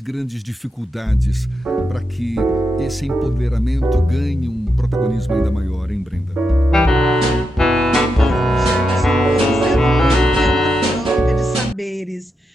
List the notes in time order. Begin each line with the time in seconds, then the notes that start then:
1.06 B1
1.65 C#4 D4 F#4 A4, muted upright bass stroke
1.78 F#1
2.36 G1 C4 E4 F#4 A4
2.49 F#1
3.09 D4 D#4 G4 A4
3.21 B1
3.81 D4 F#4 G4 B4
3.94 E2
4.55 muted upright bass stroke
4.67 B1
4.92 D4 F#4 G4 B4
5.29 C#4 E4 G4 C#5
5.40 C#2
6.00 muted upright bass stroke
6.13 F#2
6.36 D4 E4 A#4 C#5
6.49 C#2
6.72 E3 G3
6.85 B1 D3 F#3, brush sweep, kick
7.21 snare, hi-hat pedal
7.43 muted upright bass stroke
7.57 F#1 B2 E3, brush sweep, kick
7.93 B2 D3, snare, hi-hat pedal
8.16 A2 C#3, kick
8.29 B1 F#2 B2, brush sweep, kick
8.64 F#2, snare, hi-hat pedal
8.88 snare
9.01 F#1 B2 D3, brush sweep, kick
9.25 D4 F#4 A4 C#5
9.38 A2 C#3, snare, hi-hat pedal
9.60 D4 F#4 A4 C#5, snare
9.74 B1 B2 D3, brush sweep, kick
9.99 C#3 E3
10.10 D3 F#3, snare, hi-hat pedal
10.32 A1 D3 F#3, snare
10.45 F#1, brush sweep, kick
10.82 snare, hi-hat pedal
11.04 D4 F#4 A4 C#5, muted upright bass stroke, snare
11.18 B1, brush sweep, kick
11.54 snare, hi-hat pedal